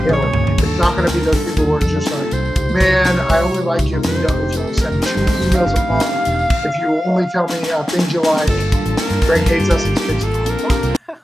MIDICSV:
0, 0, Header, 1, 7, 480
1, 0, Start_track
1, 0, Tempo, 493421
1, 567, Time_signature, 4, 2, 24, 8
1, 10668, End_track
2, 0, Start_track
2, 0, Title_t, "Alto saxophone"
2, 0, Program_c, 0, 65
2, 129, Note_on_c, 0, 73, 101
2, 602, Note_on_c, 0, 69, 87
2, 617, Note_off_c, 0, 73, 0
2, 831, Note_on_c, 0, 70, 94
2, 846, Note_off_c, 0, 69, 0
2, 1307, Note_on_c, 0, 69, 84
2, 1322, Note_off_c, 0, 70, 0
2, 1530, Note_off_c, 0, 69, 0
2, 1535, Note_on_c, 0, 69, 85
2, 2267, Note_on_c, 0, 72, 91
2, 2281, Note_off_c, 0, 69, 0
2, 2739, Note_on_c, 0, 73, 90
2, 2754, Note_off_c, 0, 72, 0
2, 3695, Note_off_c, 0, 73, 0
2, 3962, Note_on_c, 0, 72, 88
2, 4442, Note_on_c, 0, 69, 87
2, 4456, Note_off_c, 0, 72, 0
2, 4666, Note_off_c, 0, 69, 0
2, 4680, Note_on_c, 0, 70, 84
2, 4890, Note_off_c, 0, 70, 0
2, 4922, Note_on_c, 0, 72, 100
2, 5399, Note_on_c, 0, 77, 108
2, 5414, Note_off_c, 0, 72, 0
2, 7784, Note_off_c, 0, 77, 0
2, 8266, Note_on_c, 0, 69, 84
2, 8704, Note_off_c, 0, 69, 0
2, 8748, Note_on_c, 0, 70, 98
2, 9238, Note_on_c, 0, 67, 91
2, 9252, Note_off_c, 0, 70, 0
2, 9702, Note_off_c, 0, 67, 0
2, 9719, Note_on_c, 0, 67, 84
2, 9957, Note_on_c, 0, 69, 91
2, 9972, Note_off_c, 0, 67, 0
2, 10210, Note_on_c, 0, 70, 96
2, 10225, Note_off_c, 0, 69, 0
2, 10668, Note_off_c, 0, 70, 0
2, 10668, End_track
3, 0, Start_track
3, 0, Title_t, "Tine electric piano"
3, 0, Program_c, 1, 4
3, 0, Control_c, 1, 64, 127
3, 0, Note_on_c, 1, 53, 79
3, 0, Note_on_c, 1, 58, 74
3, 0, Note_on_c, 1, 60, 74
3, 0, Note_on_c, 1, 62, 72
3, 0, Note_on_c, 1, 67, 83
3, 0, Note_on_c, 1, 77, 62
3, 86, Note_on_c, 1, 54, 86
3, 89, Note_off_c, 1, 58, 0
3, 89, Note_on_c, 1, 58, 82
3, 89, Note_on_c, 1, 61, 78
3, 90, Note_on_c, 1, 80, 68
3, 96, Note_off_c, 1, 62, 0
3, 96, Note_on_c, 1, 62, 77
3, 97, Note_on_c, 1, 68, 94
3, 100, Note_off_c, 1, 77, 0
3, 100, Control_c, 1, 64, 0
3, 105, Note_off_c, 1, 53, 0
3, 108, Note_off_c, 1, 60, 0
3, 110, Note_off_c, 1, 67, 0
3, 268, Control_c, 1, 64, 127
3, 479, Note_off_c, 1, 54, 0
3, 480, Note_off_c, 1, 58, 0
3, 480, Note_off_c, 1, 61, 0
3, 484, Note_off_c, 1, 62, 0
3, 484, Note_off_c, 1, 68, 0
3, 536, Note_off_c, 1, 80, 0
3, 575, Note_on_c, 1, 55, 64
3, 576, Note_on_c, 1, 58, 57
3, 576, Note_on_c, 1, 62, 59
3, 578, Note_on_c, 1, 65, 59
3, 579, Control_c, 1, 64, 0
3, 586, Note_on_c, 1, 81, 70
3, 745, Control_c, 1, 64, 127
3, 1136, Note_off_c, 1, 55, 0
3, 1136, Note_off_c, 1, 58, 0
3, 1136, Note_off_c, 1, 62, 0
3, 1137, Note_off_c, 1, 65, 0
3, 1141, Note_off_c, 1, 81, 0
3, 1289, Note_on_c, 1, 55, 64
3, 1292, Note_on_c, 1, 58, 61
3, 1295, Note_on_c, 1, 62, 60
3, 1298, Note_on_c, 1, 65, 62
3, 1302, Note_on_c, 1, 69, 73
3, 1755, Note_off_c, 1, 55, 0
3, 1756, Note_off_c, 1, 58, 0
3, 1758, Note_off_c, 1, 62, 0
3, 1760, Note_off_c, 1, 65, 0
3, 1762, Note_off_c, 1, 69, 0
3, 1898, Note_on_c, 1, 55, 68
3, 1899, Note_on_c, 1, 58, 65
3, 1900, Note_on_c, 1, 62, 58
3, 1905, Note_on_c, 1, 65, 65
3, 1908, Note_on_c, 1, 69, 74
3, 2362, Note_off_c, 1, 55, 0
3, 2363, Note_off_c, 1, 58, 0
3, 2363, Note_off_c, 1, 62, 0
3, 2366, Note_off_c, 1, 65, 0
3, 2367, Note_off_c, 1, 69, 0
3, 2490, Note_on_c, 1, 48, 58
3, 2491, Note_on_c, 1, 56, 64
3, 2491, Note_on_c, 1, 63, 61
3, 2493, Note_on_c, 1, 65, 61
3, 2500, Control_c, 1, 64, 0
3, 2501, Note_on_c, 1, 67, 74
3, 2695, Control_c, 1, 64, 127
3, 3054, Note_off_c, 1, 48, 0
3, 3054, Note_off_c, 1, 56, 0
3, 3054, Note_off_c, 1, 63, 0
3, 3056, Note_off_c, 1, 65, 0
3, 3060, Note_off_c, 1, 67, 0
3, 3205, Note_on_c, 1, 48, 60
3, 3205, Note_on_c, 1, 56, 66
3, 3210, Note_on_c, 1, 63, 62
3, 3213, Note_on_c, 1, 65, 58
3, 3215, Note_on_c, 1, 67, 74
3, 3673, Note_off_c, 1, 56, 0
3, 3674, Note_off_c, 1, 48, 0
3, 3676, Note_off_c, 1, 63, 0
3, 3678, Note_off_c, 1, 65, 0
3, 3679, Note_off_c, 1, 67, 0
3, 3816, Note_on_c, 1, 56, 67
3, 3818, Note_on_c, 1, 60, 64
3, 3820, Note_on_c, 1, 63, 63
3, 3824, Note_on_c, 1, 65, 63
3, 3827, Note_on_c, 1, 70, 80
3, 4149, Note_off_c, 1, 56, 0
3, 4151, Note_off_c, 1, 60, 0
3, 4157, Note_off_c, 1, 63, 0
3, 4160, Note_on_c, 1, 56, 55
3, 4162, Note_on_c, 1, 60, 69
3, 4167, Note_on_c, 1, 62, 62
3, 4169, Note_on_c, 1, 63, 66
3, 4172, Note_off_c, 1, 65, 0
3, 4174, Note_off_c, 1, 70, 0
3, 4176, Note_on_c, 1, 67, 81
3, 4183, Control_c, 1, 64, 0
3, 4220, Note_on_c, 1, 57, 76
3, 4228, Note_off_c, 1, 56, 0
3, 4345, Control_c, 1, 64, 127
3, 4938, Note_off_c, 1, 60, 0
3, 4941, Note_off_c, 1, 62, 0
3, 4942, Note_off_c, 1, 63, 0
3, 4945, Note_off_c, 1, 67, 0
3, 4967, Note_off_c, 1, 57, 0
3, 5118, Note_on_c, 1, 57, 70
3, 5124, Note_on_c, 1, 60, 64
3, 5125, Note_on_c, 1, 62, 65
3, 5128, Note_on_c, 1, 63, 66
3, 5128, Note_on_c, 1, 67, 74
3, 5591, Note_off_c, 1, 57, 0
3, 5593, Note_off_c, 1, 60, 0
3, 5594, Note_off_c, 1, 62, 0
3, 5595, Note_off_c, 1, 63, 0
3, 5596, Note_off_c, 1, 67, 0
3, 5738, Note_on_c, 1, 57, 68
3, 5740, Note_on_c, 1, 60, 62
3, 5740, Note_on_c, 1, 62, 63
3, 5746, Note_on_c, 1, 63, 62
3, 5749, Note_on_c, 1, 67, 76
3, 6202, Note_off_c, 1, 57, 0
3, 6204, Note_off_c, 1, 60, 0
3, 6204, Note_off_c, 1, 62, 0
3, 6207, Note_off_c, 1, 63, 0
3, 6208, Note_off_c, 1, 67, 0
3, 6345, Control_c, 1, 64, 0
3, 8239, Note_on_c, 1, 55, 66
3, 8244, Note_on_c, 1, 58, 62
3, 8246, Note_on_c, 1, 62, 62
3, 8247, Note_on_c, 1, 65, 61
3, 8251, Note_on_c, 1, 69, 72
3, 8434, Note_off_c, 1, 55, 0
3, 8437, Note_off_c, 1, 58, 0
3, 8437, Note_off_c, 1, 62, 0
3, 8438, Note_off_c, 1, 65, 0
3, 8438, Control_c, 1, 64, 127
3, 8440, Note_off_c, 1, 69, 0
3, 8485, Note_on_c, 1, 55, 67
3, 8486, Note_on_c, 1, 58, 63
3, 8488, Note_on_c, 1, 62, 63
3, 8491, Note_on_c, 1, 65, 67
3, 8495, Note_on_c, 1, 81, 77
3, 9232, Note_off_c, 1, 55, 0
3, 9232, Note_off_c, 1, 58, 0
3, 9233, Note_off_c, 1, 62, 0
3, 9235, Note_off_c, 1, 65, 0
3, 9237, Note_off_c, 1, 81, 0
3, 10166, Note_on_c, 1, 58, 69
3, 10167, Note_on_c, 1, 60, 63
3, 10170, Note_on_c, 1, 62, 63
3, 10170, Note_on_c, 1, 65, 62
3, 10175, Note_on_c, 1, 69, 76
3, 10179, Control_c, 1, 64, 0
3, 10356, Note_off_c, 1, 58, 0
3, 10356, Note_off_c, 1, 60, 0
3, 10358, Note_off_c, 1, 62, 0
3, 10358, Note_off_c, 1, 65, 0
3, 10361, Note_off_c, 1, 69, 0
3, 10364, Control_c, 1, 64, 127
3, 10398, Note_on_c, 1, 58, 71
3, 10402, Note_on_c, 1, 60, 69
3, 10408, Note_on_c, 1, 62, 66
3, 10408, Note_on_c, 1, 65, 70
3, 10413, Note_on_c, 1, 67, 76
3, 10668, Note_off_c, 1, 58, 0
3, 10668, Note_off_c, 1, 60, 0
3, 10668, Note_off_c, 1, 62, 0
3, 10668, Note_off_c, 1, 65, 0
3, 10668, Note_off_c, 1, 67, 0
3, 10668, End_track
4, 0, Start_track
4, 0, Title_t, "String section"
4, 0, Program_c, 2, 48
4, 4409, Note_on_c, 2, 57, 89
4, 4410, Note_on_c, 2, 51, 83
4, 4415, Note_on_c, 2, 53, 72
4, 6311, Note_off_c, 2, 51, 0
4, 6311, Note_off_c, 2, 57, 0
4, 6314, Note_off_c, 2, 53, 0
4, 8259, Note_on_c, 2, 58, 83
4, 8259, Note_on_c, 2, 81, 74
4, 8260, Note_on_c, 2, 55, 85
4, 8263, Note_on_c, 2, 65, 73
4, 10152, Note_off_c, 2, 58, 0
4, 10152, Note_off_c, 2, 81, 0
4, 10153, Note_off_c, 2, 55, 0
4, 10154, Note_off_c, 2, 65, 0
4, 10164, Note_on_c, 2, 58, 77
4, 10168, Note_on_c, 2, 60, 80
4, 10168, Note_on_c, 2, 62, 90
4, 10668, Note_off_c, 2, 58, 0
4, 10668, Note_off_c, 2, 60, 0
4, 10668, Note_off_c, 2, 62, 0
4, 10668, End_track
5, 0, Start_track
5, 0, Title_t, "Fingered electric bass"
5, 0, Program_c, 3, 33
5, 96, Note_on_c, 3, 34, 90
5, 225, Note_off_c, 3, 34, 0
5, 225, Note_on_c, 3, 36, 76
5, 300, Note_off_c, 3, 36, 0
5, 335, Note_on_c, 3, 37, 77
5, 424, Note_off_c, 3, 37, 0
5, 469, Note_on_c, 3, 38, 77
5, 542, Note_off_c, 3, 38, 0
5, 567, Note_on_c, 3, 39, 94
5, 736, Note_off_c, 3, 39, 0
5, 946, Note_on_c, 3, 39, 85
5, 1021, Note_off_c, 3, 39, 0
5, 1059, Note_on_c, 3, 38, 77
5, 1224, Note_off_c, 3, 38, 0
5, 1527, Note_on_c, 3, 39, 89
5, 1697, Note_off_c, 3, 39, 0
5, 1766, Note_on_c, 3, 41, 82
5, 1936, Note_off_c, 3, 41, 0
5, 2258, Note_on_c, 3, 36, 89
5, 2424, Note_off_c, 3, 36, 0
5, 2491, Note_on_c, 3, 37, 102
5, 2660, Note_off_c, 3, 37, 0
5, 2732, Note_on_c, 3, 37, 93
5, 2976, Note_off_c, 3, 37, 0
5, 2976, Note_on_c, 3, 36, 85
5, 3143, Note_off_c, 3, 36, 0
5, 3208, Note_on_c, 3, 36, 80
5, 3378, Note_off_c, 3, 36, 0
5, 3686, Note_on_c, 3, 37, 92
5, 3857, Note_off_c, 3, 37, 0
5, 3936, Note_on_c, 3, 41, 87
5, 4103, Note_off_c, 3, 41, 0
5, 4170, Note_on_c, 3, 29, 80
5, 4508, Note_off_c, 3, 29, 0
5, 4782, Note_on_c, 3, 29, 94
5, 4859, Note_off_c, 3, 29, 0
5, 5027, Note_on_c, 3, 31, 90
5, 5102, Note_off_c, 3, 31, 0
5, 5264, Note_on_c, 3, 29, 85
5, 5341, Note_off_c, 3, 29, 0
5, 5505, Note_on_c, 3, 31, 77
5, 5581, Note_off_c, 3, 31, 0
5, 5740, Note_on_c, 3, 33, 76
5, 5818, Note_off_c, 3, 33, 0
5, 6097, Note_on_c, 3, 28, 77
5, 6264, Note_off_c, 3, 28, 0
5, 8247, Note_on_c, 3, 31, 104
5, 8508, Note_off_c, 3, 31, 0
5, 8617, Note_on_c, 3, 33, 87
5, 8695, Note_off_c, 3, 33, 0
5, 8855, Note_on_c, 3, 43, 94
5, 8934, Note_off_c, 3, 43, 0
5, 9100, Note_on_c, 3, 41, 87
5, 9177, Note_off_c, 3, 41, 0
5, 9336, Note_on_c, 3, 43, 98
5, 9414, Note_off_c, 3, 43, 0
5, 9579, Note_on_c, 3, 31, 91
5, 9656, Note_off_c, 3, 31, 0
5, 9817, Note_on_c, 3, 33, 86
5, 9894, Note_off_c, 3, 33, 0
5, 9932, Note_on_c, 3, 32, 80
5, 10060, Note_off_c, 3, 32, 0
5, 10060, Note_on_c, 3, 33, 90
5, 10171, Note_off_c, 3, 33, 0
5, 10171, Note_on_c, 3, 34, 103
5, 10261, Note_off_c, 3, 34, 0
5, 10540, Note_on_c, 3, 36, 78
5, 10616, Note_off_c, 3, 36, 0
5, 10668, End_track
6, 0, Start_track
6, 0, Title_t, "Muted fingered electric bass strokes"
6, 9207, Note_on_c, 9, 29, 47
6, 9305, Note_off_c, 9, 29, 0
6, 10668, End_track
7, 0, Start_track
7, 0, Title_t, "Drums"
7, 88, Note_on_c, 9, 47, 78
7, 185, Note_off_c, 9, 47, 0
7, 218, Note_on_c, 9, 45, 65
7, 315, Note_off_c, 9, 45, 0
7, 326, Note_on_c, 9, 43, 87
7, 423, Note_off_c, 9, 43, 0
7, 458, Note_on_c, 9, 43, 79
7, 555, Note_off_c, 9, 43, 0
7, 566, Note_on_c, 9, 49, 90
7, 568, Note_on_c, 9, 36, 105
7, 572, Note_on_c, 9, 54, 51
7, 663, Note_off_c, 9, 49, 0
7, 665, Note_off_c, 9, 36, 0
7, 669, Note_off_c, 9, 54, 0
7, 805, Note_on_c, 9, 42, 75
7, 807, Note_on_c, 9, 36, 83
7, 810, Note_on_c, 9, 38, 32
7, 815, Note_on_c, 9, 54, 45
7, 903, Note_off_c, 9, 42, 0
7, 904, Note_off_c, 9, 36, 0
7, 907, Note_off_c, 9, 38, 0
7, 912, Note_off_c, 9, 54, 0
7, 950, Note_on_c, 9, 54, 31
7, 1041, Note_on_c, 9, 42, 79
7, 1048, Note_off_c, 9, 54, 0
7, 1048, Note_on_c, 9, 38, 86
7, 1057, Note_on_c, 9, 54, 69
7, 1139, Note_off_c, 9, 42, 0
7, 1146, Note_off_c, 9, 38, 0
7, 1154, Note_off_c, 9, 54, 0
7, 1186, Note_on_c, 9, 38, 35
7, 1284, Note_off_c, 9, 38, 0
7, 1287, Note_on_c, 9, 46, 68
7, 1291, Note_on_c, 9, 36, 81
7, 1294, Note_on_c, 9, 38, 31
7, 1295, Note_on_c, 9, 54, 42
7, 1385, Note_off_c, 9, 46, 0
7, 1388, Note_off_c, 9, 36, 0
7, 1391, Note_off_c, 9, 38, 0
7, 1393, Note_off_c, 9, 54, 0
7, 1424, Note_on_c, 9, 38, 33
7, 1521, Note_off_c, 9, 38, 0
7, 1526, Note_on_c, 9, 36, 84
7, 1527, Note_on_c, 9, 42, 90
7, 1543, Note_on_c, 9, 54, 48
7, 1623, Note_off_c, 9, 36, 0
7, 1624, Note_off_c, 9, 42, 0
7, 1641, Note_off_c, 9, 54, 0
7, 1759, Note_on_c, 9, 42, 70
7, 1766, Note_on_c, 9, 36, 80
7, 1775, Note_on_c, 9, 54, 50
7, 1856, Note_off_c, 9, 42, 0
7, 1863, Note_off_c, 9, 36, 0
7, 1873, Note_off_c, 9, 54, 0
7, 2001, Note_on_c, 9, 42, 86
7, 2006, Note_on_c, 9, 54, 72
7, 2011, Note_on_c, 9, 38, 114
7, 2098, Note_off_c, 9, 42, 0
7, 2103, Note_off_c, 9, 54, 0
7, 2108, Note_off_c, 9, 38, 0
7, 2251, Note_on_c, 9, 42, 74
7, 2255, Note_on_c, 9, 54, 43
7, 2348, Note_off_c, 9, 42, 0
7, 2353, Note_off_c, 9, 54, 0
7, 2382, Note_on_c, 9, 54, 30
7, 2480, Note_off_c, 9, 54, 0
7, 2488, Note_on_c, 9, 42, 90
7, 2489, Note_on_c, 9, 54, 52
7, 2491, Note_on_c, 9, 36, 111
7, 2586, Note_off_c, 9, 42, 0
7, 2586, Note_off_c, 9, 54, 0
7, 2588, Note_off_c, 9, 36, 0
7, 2615, Note_on_c, 9, 54, 35
7, 2712, Note_off_c, 9, 54, 0
7, 2728, Note_on_c, 9, 36, 82
7, 2731, Note_on_c, 9, 42, 83
7, 2734, Note_on_c, 9, 54, 44
7, 2735, Note_on_c, 9, 38, 33
7, 2825, Note_off_c, 9, 36, 0
7, 2828, Note_off_c, 9, 42, 0
7, 2831, Note_off_c, 9, 54, 0
7, 2832, Note_off_c, 9, 38, 0
7, 2964, Note_on_c, 9, 42, 74
7, 2971, Note_on_c, 9, 38, 84
7, 2971, Note_on_c, 9, 54, 72
7, 3061, Note_off_c, 9, 42, 0
7, 3068, Note_off_c, 9, 38, 0
7, 3068, Note_off_c, 9, 54, 0
7, 3204, Note_on_c, 9, 46, 63
7, 3209, Note_on_c, 9, 36, 86
7, 3211, Note_on_c, 9, 54, 42
7, 3301, Note_off_c, 9, 46, 0
7, 3307, Note_off_c, 9, 36, 0
7, 3308, Note_off_c, 9, 54, 0
7, 3448, Note_on_c, 9, 42, 85
7, 3458, Note_on_c, 9, 54, 45
7, 3545, Note_off_c, 9, 42, 0
7, 3555, Note_off_c, 9, 54, 0
7, 3685, Note_on_c, 9, 42, 71
7, 3688, Note_on_c, 9, 36, 81
7, 3691, Note_on_c, 9, 54, 51
7, 3782, Note_off_c, 9, 42, 0
7, 3785, Note_off_c, 9, 36, 0
7, 3789, Note_off_c, 9, 54, 0
7, 3925, Note_on_c, 9, 42, 89
7, 3929, Note_on_c, 9, 54, 76
7, 3935, Note_on_c, 9, 38, 119
7, 4022, Note_off_c, 9, 42, 0
7, 4026, Note_off_c, 9, 54, 0
7, 4033, Note_off_c, 9, 38, 0
7, 4167, Note_on_c, 9, 42, 75
7, 4169, Note_on_c, 9, 36, 106
7, 4177, Note_on_c, 9, 54, 45
7, 4265, Note_off_c, 9, 42, 0
7, 4267, Note_off_c, 9, 36, 0
7, 4274, Note_off_c, 9, 54, 0
7, 4402, Note_on_c, 9, 42, 88
7, 4414, Note_on_c, 9, 54, 51
7, 4500, Note_off_c, 9, 42, 0
7, 4511, Note_off_c, 9, 54, 0
7, 4546, Note_on_c, 9, 54, 35
7, 4643, Note_off_c, 9, 54, 0
7, 4644, Note_on_c, 9, 42, 78
7, 4647, Note_on_c, 9, 36, 90
7, 4648, Note_on_c, 9, 38, 32
7, 4659, Note_on_c, 9, 54, 46
7, 4741, Note_off_c, 9, 42, 0
7, 4744, Note_off_c, 9, 36, 0
7, 4745, Note_off_c, 9, 38, 0
7, 4756, Note_off_c, 9, 54, 0
7, 4786, Note_on_c, 9, 54, 30
7, 4882, Note_on_c, 9, 42, 80
7, 4883, Note_off_c, 9, 54, 0
7, 4889, Note_on_c, 9, 38, 82
7, 4893, Note_on_c, 9, 54, 71
7, 4979, Note_off_c, 9, 42, 0
7, 4987, Note_off_c, 9, 38, 0
7, 4990, Note_off_c, 9, 54, 0
7, 5024, Note_on_c, 9, 38, 36
7, 5121, Note_off_c, 9, 38, 0
7, 5128, Note_on_c, 9, 46, 67
7, 5130, Note_on_c, 9, 36, 91
7, 5134, Note_on_c, 9, 54, 43
7, 5135, Note_on_c, 9, 38, 32
7, 5225, Note_off_c, 9, 46, 0
7, 5227, Note_off_c, 9, 36, 0
7, 5231, Note_off_c, 9, 54, 0
7, 5232, Note_off_c, 9, 38, 0
7, 5264, Note_on_c, 9, 38, 34
7, 5272, Note_on_c, 9, 54, 31
7, 5362, Note_off_c, 9, 38, 0
7, 5367, Note_on_c, 9, 36, 88
7, 5370, Note_off_c, 9, 54, 0
7, 5370, Note_on_c, 9, 42, 85
7, 5381, Note_on_c, 9, 54, 46
7, 5465, Note_off_c, 9, 36, 0
7, 5467, Note_off_c, 9, 42, 0
7, 5478, Note_off_c, 9, 54, 0
7, 5601, Note_on_c, 9, 42, 75
7, 5605, Note_on_c, 9, 54, 51
7, 5606, Note_on_c, 9, 36, 80
7, 5698, Note_off_c, 9, 42, 0
7, 5702, Note_off_c, 9, 54, 0
7, 5703, Note_off_c, 9, 36, 0
7, 5838, Note_on_c, 9, 42, 94
7, 5842, Note_on_c, 9, 54, 80
7, 5849, Note_on_c, 9, 38, 110
7, 5936, Note_off_c, 9, 42, 0
7, 5940, Note_off_c, 9, 54, 0
7, 5946, Note_off_c, 9, 38, 0
7, 6083, Note_on_c, 9, 42, 79
7, 6092, Note_on_c, 9, 54, 44
7, 6180, Note_off_c, 9, 42, 0
7, 6189, Note_off_c, 9, 54, 0
7, 6216, Note_on_c, 9, 54, 33
7, 6313, Note_off_c, 9, 54, 0
7, 6323, Note_on_c, 9, 49, 83
7, 6326, Note_on_c, 9, 36, 98
7, 6420, Note_off_c, 9, 49, 0
7, 6423, Note_off_c, 9, 36, 0
7, 7291, Note_on_c, 9, 38, 55
7, 7389, Note_off_c, 9, 38, 0
7, 7422, Note_on_c, 9, 38, 56
7, 7520, Note_off_c, 9, 38, 0
7, 7664, Note_on_c, 9, 38, 64
7, 7761, Note_off_c, 9, 38, 0
7, 7772, Note_on_c, 9, 38, 87
7, 7869, Note_off_c, 9, 38, 0
7, 8009, Note_on_c, 9, 38, 97
7, 8106, Note_off_c, 9, 38, 0
7, 8142, Note_on_c, 9, 38, 87
7, 8239, Note_off_c, 9, 38, 0
7, 8241, Note_on_c, 9, 49, 93
7, 8246, Note_on_c, 9, 36, 110
7, 8255, Note_on_c, 9, 54, 49
7, 8339, Note_off_c, 9, 49, 0
7, 8343, Note_off_c, 9, 36, 0
7, 8352, Note_off_c, 9, 54, 0
7, 8369, Note_on_c, 9, 42, 54
7, 8379, Note_on_c, 9, 54, 35
7, 8467, Note_off_c, 9, 42, 0
7, 8476, Note_off_c, 9, 54, 0
7, 8485, Note_on_c, 9, 36, 92
7, 8485, Note_on_c, 9, 42, 79
7, 8494, Note_on_c, 9, 54, 47
7, 8582, Note_off_c, 9, 36, 0
7, 8583, Note_off_c, 9, 42, 0
7, 8592, Note_off_c, 9, 54, 0
7, 8616, Note_on_c, 9, 42, 56
7, 8713, Note_off_c, 9, 42, 0
7, 8730, Note_on_c, 9, 38, 93
7, 8734, Note_on_c, 9, 54, 78
7, 8827, Note_off_c, 9, 38, 0
7, 8831, Note_off_c, 9, 54, 0
7, 8851, Note_on_c, 9, 42, 54
7, 8865, Note_on_c, 9, 38, 38
7, 8948, Note_off_c, 9, 42, 0
7, 8962, Note_off_c, 9, 38, 0
7, 8965, Note_on_c, 9, 46, 67
7, 8969, Note_on_c, 9, 36, 85
7, 8972, Note_on_c, 9, 38, 33
7, 8973, Note_on_c, 9, 54, 44
7, 9062, Note_off_c, 9, 46, 0
7, 9066, Note_off_c, 9, 36, 0
7, 9069, Note_off_c, 9, 38, 0
7, 9071, Note_off_c, 9, 54, 0
7, 9098, Note_on_c, 9, 42, 58
7, 9103, Note_on_c, 9, 38, 34
7, 9195, Note_off_c, 9, 42, 0
7, 9200, Note_off_c, 9, 38, 0
7, 9206, Note_on_c, 9, 36, 87
7, 9209, Note_on_c, 9, 42, 89
7, 9222, Note_on_c, 9, 54, 49
7, 9303, Note_off_c, 9, 36, 0
7, 9307, Note_off_c, 9, 42, 0
7, 9319, Note_off_c, 9, 54, 0
7, 9336, Note_on_c, 9, 42, 47
7, 9433, Note_off_c, 9, 42, 0
7, 9443, Note_on_c, 9, 42, 76
7, 9447, Note_on_c, 9, 36, 83
7, 9453, Note_on_c, 9, 54, 50
7, 9540, Note_off_c, 9, 42, 0
7, 9544, Note_off_c, 9, 36, 0
7, 9550, Note_off_c, 9, 54, 0
7, 9584, Note_on_c, 9, 42, 51
7, 9682, Note_off_c, 9, 42, 0
7, 9689, Note_on_c, 9, 54, 82
7, 9696, Note_on_c, 9, 38, 113
7, 9786, Note_off_c, 9, 54, 0
7, 9794, Note_off_c, 9, 38, 0
7, 9818, Note_on_c, 9, 42, 49
7, 9916, Note_off_c, 9, 42, 0
7, 9928, Note_on_c, 9, 54, 47
7, 9931, Note_on_c, 9, 42, 76
7, 10025, Note_off_c, 9, 54, 0
7, 10028, Note_off_c, 9, 42, 0
7, 10060, Note_on_c, 9, 42, 49
7, 10158, Note_off_c, 9, 42, 0
7, 10176, Note_on_c, 9, 42, 92
7, 10179, Note_on_c, 9, 54, 53
7, 10274, Note_off_c, 9, 42, 0
7, 10276, Note_off_c, 9, 54, 0
7, 10298, Note_on_c, 9, 42, 50
7, 10301, Note_on_c, 9, 54, 37
7, 10396, Note_off_c, 9, 42, 0
7, 10398, Note_off_c, 9, 54, 0
7, 10408, Note_on_c, 9, 36, 92
7, 10411, Note_on_c, 9, 42, 83
7, 10415, Note_on_c, 9, 38, 35
7, 10415, Note_on_c, 9, 54, 49
7, 10506, Note_off_c, 9, 36, 0
7, 10508, Note_off_c, 9, 42, 0
7, 10512, Note_off_c, 9, 38, 0
7, 10512, Note_off_c, 9, 54, 0
7, 10536, Note_on_c, 9, 42, 55
7, 10550, Note_on_c, 9, 54, 34
7, 10634, Note_off_c, 9, 42, 0
7, 10647, Note_off_c, 9, 54, 0
7, 10668, End_track
0, 0, End_of_file